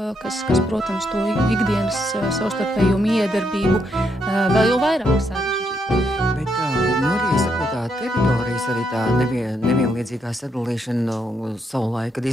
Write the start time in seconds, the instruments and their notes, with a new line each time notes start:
0.15 bandoneon D#5
0.23 bandoneon C4 C5
0.48 double bass E2, nylon-string guitar B2 E3 G3 B3 F#4, bandoneon B3 B4
0.79 bandoneon E4 E5
1.35 double bass B1, nylon-string guitar E3 B3 C4 E4, bandoneon F#4 F#5
1.64 double bass A1, bandoneon E4 E5
1.93 bandoneon C4 C5
2.21 double bass E1, nylon-string guitar E3 B3 C4 E4, bandoneon B3 B4
2.50 bandoneon C4 C5
2.78 double bass B1, nylon-string guitar B2 F#3 B3 D#4 F#4, bandoneon B3 B4
3.07 bandoneon D#4 D#5
3.63 double bass F#1, nylon-string guitar B2 E3 G3 B3 F#4, bandoneon F#4 F#5
3.92 double bass B1, bandoneon E4 E5
4.21 bandoneon F#4 F#5
4.48 double bass B1, nylon-string guitar B2 E3 G3 B3 F#4, bandoneon G4 G5
4.78 bandoneon F#4 F#5
5.05 double bass C2, nylon-string guitar C3 E3 G3 C4 E4 A4, bandoneon E4 E5
5.34 bandoneon G4 G5
5.89 double bass C2, nylon-string guitar B2 D#3 A3 B3 F#4, bandoneon G4 G5
6.17 double bass B1, bandoneon F#4 F#5
6.46 bandoneon A4 A5
6.74 double bass F#1, nylon-string guitar B2 D#3 A3 B3 F#4
7.02 double bass D2, bandoneon B3 B4
7.31 double bass E2, nylon-string guitar B2 E3 G3 B3 E4
7.60 bandoneon A3 A4
7.89 bandoneon B3 B4
8.16 double bass B1, nylon-string guitar B2 E3 G3 B3 E4
9.05 double bass B1, nylon-string guitar B2 D#3 A3 B3 F#4
9.62 nylon-string guitar E2 B2 E3 G3 B3 E4, double bass E2, bandoneon E5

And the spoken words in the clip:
kas, kas, protams, to ikdienas savstarpējo miedarbību vēl jau vairāk sarežģīja. Bet, nu, arī es saprotu, tā teritorijas arī tā nevien, nevienlīdzīgā sadalīšana nu, savu laiku, kad